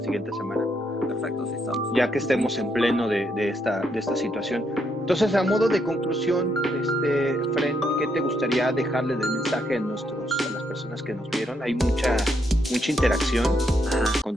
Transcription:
0.00 4.03 A2 medium
0.00 0.53 C4 medium
0.00 4.03 C4 medium
0.00 0.53 E4 medium
0.00 4.03 E4 medium
0.00 4.07 E4 medium
0.00 0.53 G4 medium
0.00 4.03 G4 medium
0.00 0.53 A4 medium
0.00 4.07 A4 medium
0.00 0.52 B4 medium
0.00 0.53 B4 medium
0.00 1.80 D5 medium
0.00 11.81 G5 medium
0.09 snare loud
0.32 0.70 C6 medium
0.55 4.05 C4 medium
0.55 4.05 E4 medium
0.55 4.05 G4 medium
0.55 4.05 A4 medium
0.55 4.05 B4 medium
1.02 snare loud
1.66 4.07 E5 medium
1.73 1.93 D6 medium
1.96 snare loud
2.81 2.99 D6 medium
2.90 snare loud
3.84 snare loud
4.07 11.77 C3 medium
4.07 11.77 D#3 medium
4.07 11.81 C4 medium
4.07 7.80 D4 medium
4.07 7.80 D#4 medium
4.07 11.77 G4 medium
4.07 7.80 G4 medium
4.07 11.77 A#4 medium
4.07 7.80 A#4 medium
4.07 11.77 C5 medium
4.07 7.80 C5 medium
4.40 11.81 F4 medium
4.52 11.81 D#6 loud
4.77 snare loud
4.84 8.70 A#4 medium
5.48 5.68 F6 medium
5.71 snare loud
6.56 6.74 F6 medium
6.65 snare loud
6.88 7.08 F6 medium
7.59 snare loud
7.82 11.55 D4 medium
7.82 11.55 D#4 medium
7.82 11.55 G4 medium
7.82 11.55 A#4 medium
7.82 11.55 C5 medium
7.82 8.20 D#6 medium
8.53 11.81 C5 medium
8.53 snare loud
9.23 9.43 F6 medium
9.46 snare loud
10.31 10.49 F6 medium
10.40 snare loud
11.34 snare loud
11.80 12.49 A1 loud
11.80 14.22 B3 medium
11.80 14.22 C4 medium
11.80 12.00 C4 medium
11.80 14.22 E4 medium
11.80 12.00 E4 medium
11.80 14.22 G4 medium
11.80 12.00 G4 medium
11.80 12.00 A4 medium
11.80 12.00 B4 loud
11.80 kick loud
11.80 closed hi-hat medium
11.80 shaker medium
11.97 shaker soft
12.04 12.18 C4 medium
12.04 12.18 E4 medium
12.04 12.18 G4 medium
12.04 12.18 A4 medium
12.04 12.18 B4 medium
12.04 open hi-hat loud
12.18 snare soft
12.18 closed hi-hat medium
12.18 shaker medium
12.27 snare loud
12.27 closed hi-hat medium
12.27 shaker medium
12.42 shaker soft
12.51 12.63 A1 loud
12.51 open hi-hat loud
12.65 closed hi-hat soft
12.65 shaker medium
12.74 closed hi-hat medium
12.74 shaker medium
12.89 shaker soft
12.98 13.43 A1 medium
12.98 13.17 C4 medium
12.98 13.17 E4 medium
12.98 13.17 G4 medium
12.98 13.17 A4 medium
12.98 13.17 B4 medium
12.98 13.18 D6 medium
12.98 kick loud
12.98 open hi-hat loud
13.12 shaker medium
13.21 snare loud
13.21 closed hi-hat medium
13.21 shaker medium
13.35 shaker soft
13.45 13.66 A1 loud
13.45 13.64 C4 loud
13.45 13.64 E4 medium
13.45 13.64 G4 medium
13.45 13.64 A4 medium
13.45 13.64 B4 loud
13.45 open hi-hat loud
13.60 shaker medium
13.68 14.22 A1 loud
13.68 13.87 C4 medium
13.68 13.87 E4 medium
13.68 13.87 G4 medium
13.68 13.87 A4 medium
13.68 13.87 B4 loud
13.68 kick loud
13.68 closed hi-hat medium
13.68 shaker medium
13.83 shaker soft
13.92 14.05 C4 medium
13.92 14.05 E4 medium
13.92 14.05 G4 medium
13.92 14.05 A4 medium
13.92 14.05 B4 medium
13.92 open hi-hat loud
14.05 14.22 D6 medium
14.05 closed hi-hat medium
14.05 shaker medium
14.15 snare loud
14.15 closed hi-hat medium
14.15 shaker medium

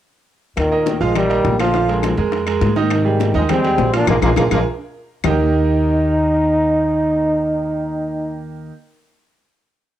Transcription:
0.57 0.98 D#2 medium
0.57 0.99 A#2 medium
0.57 0.98 D#3 medium
0.57 high bongo medium
0.57 high conga soft
0.57 high timbale medium
0.57 claves medium
0.71 0.95 A#3 medium
0.71 0.96 A#4 medium
0.71 0.96 D#5 medium
0.71 high conga soft
0.86 high bongo medium
0.86 high conga loud
0.86 high timbale medium
1.01 1.42 A#1 medium
1.01 1.13 F3 medium
1.01 1.17 F3 medium
1.01 1.16 G#3 medium
1.01 1.13 F4 medium
1.01 1.13 F5 medium
1.01 high conga soft
1.15 1.58 D#3 medium
1.15 1.57 G3 loud
1.15 1.27 A#3 medium
1.15 1.28 A#4 medium
1.15 1.28 D#5 medium
1.15 high bongo medium
1.15 high conga soft
1.15 low conga medium
1.15 high timbale medium
1.15 claves medium
1.30 1.54 A#3 medium
1.30 1.54 A#4 medium
1.30 1.54 D#5 medium
1.30 high conga soft
1.30 high timbale medium
1.45 2.12 A#1 medium
1.45 high bongo medium
1.45 low bongo medium
1.45 high conga medium
1.60 2.15 D3 medium
1.60 1.72 F3 medium
1.60 2.14 F3 medium
1.60 1.72 F4 medium
1.60 1.72 F5 medium
1.60 high conga medium
1.60 high timbale medium
1.60 claves medium
1.74 1.86 F3 medium
1.74 1.86 F4 medium
1.74 1.86 F5 medium
1.74 high bongo medium
1.74 high conga soft
1.88 2.12 G#3 medium
1.88 2.12 G#4 medium
1.88 2.13 A#4 medium
1.88 high bongo soft
1.88 high conga soft
1.88 high timbale medium
2.03 high bongo medium
2.03 high conga medium
2.03 high timbale medium
2.03 claves medium
2.17 2.58 F2 medium
2.17 2.42 G#3 medium
2.17 2.42 G#4 medium
2.17 2.42 A#4 medium
2.17 high bongo soft
2.17 high conga soft
2.32 high bongo medium
2.32 high conga soft
2.32 high timbale medium
2.46 2.71 G#3 medium
2.46 2.71 G#4 medium
2.46 2.71 A#4 medium
2.46 high bongo soft
2.46 high conga soft
2.46 high timbale medium
2.46 claves medium
2.61 3.29 G#2 loud
2.61 high bongo medium
2.61 low bongo medium
2.61 high conga medium
2.61 high timbale medium
2.76 3.00 D#3 medium
2.76 3.00 D#4 medium
2.76 3.01 D#5 medium
2.76 high conga medium
2.90 3.33 C3 medium
2.90 3.33 D#3 medium
2.90 high bongo medium
2.90 high conga soft
2.90 high timbale medium
2.90 claves medium
3.04 3.29 G3 medium
3.04 3.29 G4 medium
3.04 3.29 G#4 medium
3.04 high conga soft
3.20 high bongo medium
3.20 high conga loud
3.20 high timbale medium
3.34 3.75 D#2 medium
3.34 3.47 D#3 medium
3.34 3.42 F3 medium
3.34 3.43 G#3 medium
3.34 3.47 D#4 medium
3.34 3.47 D#5 medium
3.49 3.61 G3 medium
3.49 3.91 G#3 medium
3.49 3.91 C4 loud
3.49 3.61 G4 medium
3.49 3.62 G#4 medium
3.49 high bongo medium
3.49 high conga soft
3.49 low conga medium
3.49 high timbale loud
3.49 claves medium
3.64 3.88 G3 medium
3.64 3.88 G4 medium
3.64 3.88 G#4 medium
3.64 high timbale medium
3.78 4.05 A#1 medium
3.78 high bongo medium
3.78 low bongo medium
3.78 high conga medium
3.78 low timbale medium
3.93 4.05 F3 medium
3.93 4.08 A#3 medium
3.93 4.08 D4 loud
3.93 4.05 F4 medium
3.93 4.05 F5 medium
3.93 high conga medium
3.93 high timbale loud
3.93 claves medium
4.07 4.18 A#1 loud
4.07 4.16 F3 medium
4.07 4.15 G#3 medium
4.07 4.16 A#3 loud
4.07 4.17 F4 medium
4.07 4.17 G#4 medium
4.07 4.17 A#4 medium
4.07 high bongo loud
4.07 low conga loud
4.07 high timbale loud
4.07 claves medium
4.22 4.33 A#1 medium
4.22 4.30 F3 loud
4.22 4.30 G#3 loud
4.22 4.29 A#3 loud
4.22 4.31 F4 medium
4.22 4.31 G#4 loud
4.22 4.32 A#4 medium
4.22 high bongo medium
4.22 low conga medium
4.22 high timbale loud
4.22 claves medium
4.36 4.48 A#1 loud
4.36 4.44 F3 medium
4.36 4.44 G#3 medium
4.36 4.45 A#3 loud
4.36 4.46 F4 loud
4.36 4.46 G#4 loud
4.36 4.46 A#4 medium
4.36 high bongo loud
4.36 low conga loud
4.36 high timbale loud
4.36 claves loud
4.51 4.62 A#1 loud
4.51 4.60 F3 medium
4.51 4.60 G#3 medium
4.51 4.60 A#3 loud
4.51 4.61 F4 medium
4.51 4.61 G#4 loud
4.51 4.61 A#4 loud
4.51 high bongo medium
4.51 low conga loud
4.51 high timbale medium
4.51 claves loud
5.24 8.70 D#2 loud
5.24 8.70 D#3 medium
5.24 8.70 A#3 medium
5.24 8.70 D#4 medium
5.24 8.34 D#4 medium
5.24 8.70 G4 medium
5.24 8.70 A#4 medium
5.24 8.70 D#5 medium
5.24 low bongo loud
5.24 low conga loud
5.24 low timbale medium
5.24 claves loud

